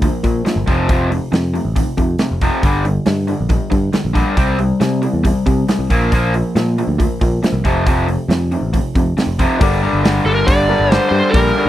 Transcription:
0.02 overdriven electric guitar A#2 F3, kick, open hi-hat
0.23 picked electric bass A#2, overdriven electric guitar A#2 F3, kick, open hi-hat
0.45 overdriven electric guitar A#2 F3, snare, open hi-hat
0.56 picked electric bass G1
0.67 picked electric bass F1, overdriven electric guitar F2 C3 F3, kick, open hi-hat
0.89 overdriven electric guitar F2 C3 F3, kick, open hi-hat
1.11 overdriven electric guitar F2 C3, open hi-hat
1.32 overdriven electric guitar F2 C3, picked electric bass F2, snare, open hi-hat
1.54 overdriven electric guitar F2 C3, open hi-hat
1.65 picked electric bass A1
1.76 overdriven electric guitar F2 C3, kick, open hi-hat
1.97 picked electric bass F2, overdriven electric guitar F2 C3, kick, open hi-hat
2.19 overdriven electric guitar F2 C3, snare, open hi-hat
2.31 picked electric bass F1
2.41 overdriven electric guitar F2 C3 F3, kick, open hi-hat
2.63 picked electric bass G1, overdriven electric guitar G2 D3 G3, kick, open hi-hat
2.85 overdriven electric guitar G2 D3, open hi-hat
3.06 overdriven electric guitar G2 D3, picked electric bass G2, snare, open hi-hat
3.27 overdriven electric guitar G2 D3, open hi-hat
3.41 picked electric bass A#1
3.49 overdriven electric guitar G2 D3, kick, open hi-hat
3.70 overdriven electric guitar G2 D3, picked electric bass G2, kick, open hi-hat
3.93 overdriven electric guitar G2 D3, snare, open hi-hat
4.05 picked electric bass A#1
4.13 overdriven electric guitar G2 D3 G3, kick, open hi-hat
4.36 picked electric bass C2, overdriven electric guitar C3 G3 C4, kick, open hi-hat
4.58 overdriven electric guitar C3 G3, open hi-hat
4.80 overdriven electric guitar C3 G3, picked electric bass C3, snare, open hi-hat
5.02 overdriven electric guitar C3 G3, open hi-hat
5.13 picked electric bass E2
5.23 overdriven electric guitar C3 G3, kick, open hi-hat
5.46 picked electric bass C3, overdriven electric guitar C3 G3, kick, open hi-hat
5.68 overdriven electric guitar C3 G3, snare, open hi-hat
5.79 picked electric bass C2
5.90 picked electric bass A#1, overdriven electric guitar A#2 F3 A#3, kick, open hi-hat
6.12 overdriven electric guitar A#2 F3 A#3, kick, open hi-hat
6.34 overdriven electric guitar A#2 F3, open hi-hat
6.55 picked electric bass A#2, overdriven electric guitar A#2 F3, snare, open hi-hat
6.78 overdriven electric guitar A#2 F3, open hi-hat
6.88 picked electric bass D2
6.99 overdriven electric guitar A#2 F3, kick, open hi-hat
7.21 picked electric bass A#2, overdriven electric guitar A#2 F3, kick, open hi-hat
7.43 overdriven electric guitar A#2 F3, snare, open hi-hat
7.53 picked electric bass C2
7.64 picked electric bass F1, overdriven electric guitar F2 C3 F3, kick, open hi-hat
7.86 overdriven electric guitar F2 C3 F3, kick, open hi-hat
8.08 overdriven electric guitar F2 C3, open hi-hat
8.28 picked electric bass F2, overdriven electric guitar F2 C3, snare, open hi-hat
8.52 overdriven electric guitar F2 C3, open hi-hat
8.61 picked electric bass A1
8.73 overdriven electric guitar F2 C3, kick, open hi-hat
8.95 picked electric bass F2, overdriven electric guitar F2 C3, kick, open hi-hat
9.17 overdriven electric guitar F2 C3, snare, open hi-hat
9.27 picked electric bass F1
9.39 overdriven electric guitar F2 C3 F3, kick, open hi-hat
9.59 picked electric bass G1, overdriven electric guitar G2 D3 G3, upright piano D4 G4 A#4 D5, kick, open hi-hat
9.83 overdriven electric guitar G2 D3 G3
9.93 picked electric bass G1
10.04 overdriven electric guitar G2 D3 G3, snare, open hi-hat
10.25 picked electric bass G1, overdriven electric guitar G2 D3 G3, electric slide guitar A4
10.35 electric slide guitar A#4
10.47 picked electric bass G1, overdriven electric guitar G2 D3 G3, electric slide guitar D5, kick, open hi-hat
10.68 overdriven electric guitar G2 D3 G3, upright piano D4 G4 A#4 D5
10.80 picked electric bass G1
10.91 overdriven electric guitar G2 D3 G3, electric slide guitar C5, snare, open hi-hat
11.09 picked electric bass G2, overdriven electric guitar G2, electric slide guitar C5
11.13 overdriven electric guitar D3 G3
11.30 picked electric bass A#1, overdriven electric guitar G2 D3, upright piano D4 G4, electric slide guitar A#4, kick, open hi-hat
11.35 overdriven electric guitar G3, upright piano A#4 D5
11.56 overdriven electric guitar G2 D3 G3
11.65 picked electric bass D2

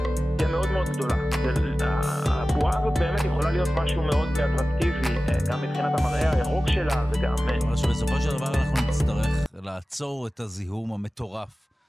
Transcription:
Already playing: 808-style bass B1, harp D3 F#3 B3 D4, analog synth pad B3 A4 D5, guzheng F#4 A4 C5
0.05 cross-stick
0.17 harp D3, closed hi-hat
0.39 808-style bass B1, harp D3, guzheng B4, kick, closed hi-hat
0.63 harp F#3, guzheng A4, closed hi-hat
0.86 harp D3, closed hi-hat
0.94 closed hi-hat
1.02 closed hi-hat
1.10 808-style bass B1, harp B3, guzheng A4, kick, closed hi-hat
1.32 harp D3, guzheng B4, clap, closed hi-hat
1.44 cross-stick
1.56 808-style bass B1, harp F#3, kick, closed hi-hat
1.79 harp D4, guzheng A4, closed hi-hat
1.91 808-style bass A1
2.02 harp D3, open hi-hat
2.25 808-style bass B1, harp D3, analog synth pad B3 D5, guzheng G4, kick, closed hi-hat
2.49 808-style bass B1, harp F#3, guzheng F#4, kick, closed hi-hat
2.61 808-style bass A1, kick
2.72 harp D3, closed hi-hat
2.96 808-style bass B1, harp B3, guzheng A4, kick, closed hi-hat
3.19 harp D3, clap, closed hi-hat
3.42 harp F#3, guzheng B4, closed hi-hat
3.65 harp D4, guzheng C5, closed hi-hat
3.77 cross-stick
3.89 harp D3, closed hi-hat
4.11 808-style bass B1, harp D3, guzheng B4, kick, closed hi-hat
4.35 harp F#3, guzheng A4, closed hi-hat
4.58 harp D3, closed hi-hat
4.81 808-style bass B1, harp B3, guzheng A4, kick, closed hi-hat
5.05 harp D3, guzheng B4, clap, closed hi-hat
5.16 808-style bass A1, cross-stick
5.28 808-style bass F#2, harp F#3, kick, closed hi-hat
5.34 closed hi-hat
5.40 closed hi-hat
5.46 closed hi-hat
5.51 harp D4, guzheng G4
5.74 harp D3, guzheng F#4
5.98 808-style bass B1, harp D3, analog synth pad B3 A4 D5, guzheng G5, kick, closed hi-hat, crash
6.21 808-style bass B1, harp F#3, guzheng F#5, kick, closed hi-hat
6.33 808-style bass B1, kick
6.44 harp D3, closed hi-hat
6.67 808-style bass B1, harp B3, guzheng A5, kick, closed hi-hat
6.91 harp D3, clap, closed hi-hat
7.14 harp F#3, guzheng B5, closed hi-hat
7.37 harp D4, guzheng C6, closed hi-hat
7.49 cross-stick
7.61 harp D3, closed hi-hat
7.83 808-style bass B1, harp D3, guzheng B5, kick, closed hi-hat
8.07 harp F#3, guzheng A5, closed hi-hat
8.31 harp D3, closed hi-hat
8.38 closed hi-hat
8.46 closed hi-hat
8.54 808-style bass B1, harp B3, guzheng A5, kick, closed hi-hat
8.77 harp D3, guzheng B5, clap, closed hi-hat
8.89 cross-stick
9.00 808-style bass B1, harp F#3, kick, closed hi-hat
9.23 harp D4, guzheng A5, closed hi-hat
9.35 808-style bass A1

